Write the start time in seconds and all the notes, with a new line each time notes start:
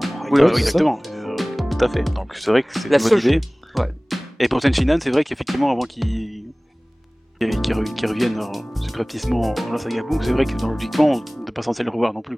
Already playing: A2 F3 A3 C4 D4 F4
0.02 snare, closed hi-hat
0.36 closed hi-hat
0.57 kick
0.70 closed hi-hat
1.04 C5, closed hi-hat
1.25 C4 A4
1.38 G4, snare, closed hi-hat
1.59 A3 F4, kick
1.71 F3 D4, kick, closed hi-hat
1.94 F3 D4, kick
2.06 kick, closed hi-hat
2.41 closed hi-hat
2.74 snare, closed hi-hat
3.08 closed hi-hat
3.29 kick
3.43 closed hi-hat
3.77 kick, closed hi-hat
4.11 snare, closed hi-hat
4.45 closed hi-hat
4.67 kick
4.79 kick, closed hi-hat
5.13 closed hi-hat
5.47 snare, closed hi-hat
5.81 closed hi-hat
6.02 kick
7.48 A#2 F3 A3
7.52 A#1 C4 D4, closed hi-hat, shaker
7.73 shaker
7.86 closed hi-hat, shaker
8.06 shaker
8.20 snare, closed hi-hat, shaker
8.41 shaker
8.54 closed hi-hat, shaker
8.76 A1, shaker
8.89 closed hi-hat, shaker
9.09 shaker
9.22 A#1 C4 A4, closed hi-hat, shaker
9.43 C5, shaker
9.56 D4 A#4, snare, closed hi-hat, shaker
9.77 shaker
9.90 C4 A4, closed hi-hat
10.12 G1 A3 F4, shaker
10.21 A2 F3 A3, closed hi-hat, shaker
10.26 A1 C4 D4
10.46 shaker
10.59 closed hi-hat, shaker
10.79 shaker
10.93 snare, closed hi-hat, shaker
11.14 shaker
11.27 closed hi-hat, shaker